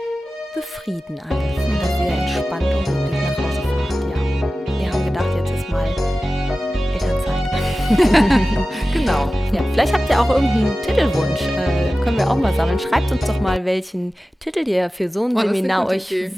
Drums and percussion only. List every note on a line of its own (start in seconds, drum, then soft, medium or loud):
1.83 tambourine medium
2.85 tambourine medium
3.90 tambourine medium
4.92 tambourine medium
5.98 tambourine medium
7.00 tambourine medium
8.05 tambourine medium
9.06 tambourine medium
10.11 tambourine medium
11.13 tambourine medium
12.19 tambourine medium
13.21 tambourine medium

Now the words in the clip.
befrieden alles und dass mhm. ihr entspannt und glücklich nach Hause fahrt. Ja, wir haben gedacht, jetzt ist mal Elternzeit. genau. Ja, vielleicht habt ihr auch irgendeinen Titelwunsch. Äh, da können wir auch mal sammeln. Schreibt uns doch mal, welchen Titel ihr für so ein oh, Seminar euch Idee.